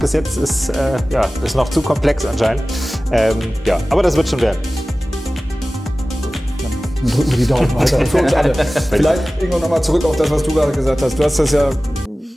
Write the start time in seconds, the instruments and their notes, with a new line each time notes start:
Already playing: analog synth pad G3 C4 D#4 F4
0.01 synth arpeggio sound G4, kick
0.13 analog synth bass C2, synth arpeggio sound C4
0.25 synth arpeggio sound C5, mid tom, open hi-hat
0.38 synth arpeggio sound C4
0.49 analog synth bass C2, synth arpeggio sound C4, kick
0.62 synth arpeggio sound C4
0.74 analog synth bass C2, synth arpeggio sound C4, open hi-hat
0.87 synth arpeggio sound D#4
0.98 analog synth bass C2, synth arpeggio sound C4, analog synth pad A#4, kick, shaker
1.11 synth arpeggio sound G4, shaker
1.23 synth arpeggio sound C4, open hi-hat, shaker
1.35 analog synth bass C2, synth arpeggio sound C4, shaker
1.47 synth arpeggio sound G4, kick, clap, shaker
1.60 synth arpeggio sound C4, shaker
1.71 analog synth bass C2, synth arpeggio sound C4, open hi-hat
1.84 synth arpeggio sound G4, mid tom, shaker
1.96 synth arpeggio sound C4, kick, shaker
2.08 analog synth bass C2, synth arpeggio sound C4, shaker
2.20 synth arpeggio sound G4, open hi-hat, shaker
2.33 synth arpeggio sound C4, shaker
2.45 analog synth bass A#1, synth arpeggio sound C4, kick, clap, shaker
2.57 synth arpeggio sound G4, shaker
2.69 analog synth bass C2, synth arpeggio sound C4, open hi-hat, shaker
2.82 synth arpeggio sound C4, shaker
2.93 analog synth bass A#1, synth arpeggio sound G4, kick, shaker
3.06 synth arpeggio sound C4, shaker
3.18 synth arpeggio sound C4, open hi-hat, shaker
3.30 analog synth bass A#1, synth arpeggio sound G4, shaker
3.42 synth arpeggio sound C4, kick, clap, shaker
3.55 synth arpeggio sound C4, shaker
3.66 analog synth bass G1, synth arpeggio sound G4, clap, open hi-hat, shaker
3.79 synth arpeggio sound C4, mid tom, shaker
3.91 synth arpeggio sound C4, kick, shaker
4.03 analog synth bass C2, synth arpeggio sound G4, shaker
4.15 synth arpeggio sound C4, mid tom, open hi-hat, shaker
4.28 synth arpeggio sound C4, shaker
4.40 analog synth bass C2, synth arpeggio sound G4, kick, clap, shaker
4.52 synth arpeggio sound C4, shaker
4.64 analog synth bass C2, synth arpeggio sound C4, open hi-hat, shaker
4.77 synth arpeggio sound G4, shaker
4.88 analog synth bass C2, synth arpeggio sound C4, analog synth pad F4, kick, shaker
5.01 synth arpeggio sound C4, shaker
5.13 synth arpeggio sound G4, open hi-hat, shaker
5.25 analog synth bass C2, synth arpeggio sound C4, shaker
5.37 synth arpeggio sound C4, kick, clap, shaker
5.50 synth arpeggio sound G4, shaker
5.62 analog synth bass C2, synth arpeggio sound C4, open hi-hat
5.74 synth arpeggio sound C4, mid tom, shaker
5.86 synth arpeggio sound G4, kick, shaker
5.99 analog synth bass C2, synth arpeggio sound C4, shaker
6.10 synth arpeggio sound C4, open hi-hat, shaker
6.23 synth arpeggio sound G4, shaker
6.35 analog synth bass A#1, synth arpeggio sound C4, kick, clap, shaker
6.47 synth arpeggio sound C4, shaker
6.59 analog synth bass C2, synth arpeggio sound G4, open hi-hat, shaker
6.72 synth arpeggio sound C4, shaker
6.83 analog synth bass A#1, synth arpeggio sound C4, kick, shaker
6.96 synth arpeggio sound G4, shaker
7.08 synth arpeggio sound C4, open hi-hat, shaker
7.21 analog synth bass A#1, synth arpeggio sound C4, shaker
7.32 synth arpeggio sound G4, kick, clap, shaker
7.45 synth arpeggio sound C4, shaker
7.57 analog synth bass G1, synth arpeggio sound C4, clap, open hi-hat, shaker
7.69 synth arpeggio sound G4, mid tom, shaker
7.81 synth arpeggio sound C4, kick, shaker
7.94 analog synth bass C2, synth arpeggio sound C4, shaker
8.06 synth arpeggio sound D#4, mid tom, open hi-hat, shaker
8.18 synth arpeggio sound C5, shaker
8.30 analog synth bass C2, synth arpeggio sound D#5, kick, clap, shaker
8.43 synth arpeggio sound C4, shaker
8.54 analog synth bass C2, synth arpeggio sound G3, open hi-hat, shaker
8.67 synth arpeggio sound C5, shaker
8.79 analog synth bass C2, synth arpeggio sound C4, analog synth pad A#4, kick, shaker
8.91 synth arpeggio sound C4, shaker
9.03 synth arpeggio sound G4, open hi-hat, shaker
9.16 analog synth bass C2, synth arpeggio sound C4, shaker
9.27 synth arpeggio sound C4, kick, clap, shaker
9.40 synth arpeggio sound G4, shaker
9.52 analog synth bass C2, synth arpeggio sound C4, open hi-hat
9.64 synth arpeggio sound C4, mid tom, shaker
9.76 synth arpeggio sound G4, kick, shaker
9.89 analog synth bass C2, synth arpeggio sound C4, shaker
10.01 synth arpeggio sound C4, open hi-hat, shaker
10.13 synth arpeggio sound G4, shaker
10.25 analog synth bass A#1, synth arpeggio sound C4, kick, clap, shaker
10.38 synth arpeggio sound C4, shaker
10.49 analog synth bass C2, synth arpeggio sound G4, open hi-hat, shaker
10.62 synth arpeggio sound C4, shaker
10.74 analog synth bass A#1, synth arpeggio sound C4, kick, shaker
10.87 synth arpeggio sound G4, shaker
10.98 synth arpeggio sound C4, open hi-hat, shaker
11.11 analog synth bass A#1, synth arpeggio sound C4, shaker
11.23 synth arpeggio sound G4, kick, clap, shaker
11.35 synth arpeggio sound C4, shaker
11.47 analog synth bass G1, synth arpeggio sound C4, clap, open hi-hat, shaker
11.60 synth arpeggio sound G4, mid tom, shaker
11.71 synth arpeggio sound C4, kick, shaker
11.84 analog synth bass C2, synth arpeggio sound C4, shaker
11.96 synth arpeggio sound G4, mid tom, open hi-hat, shaker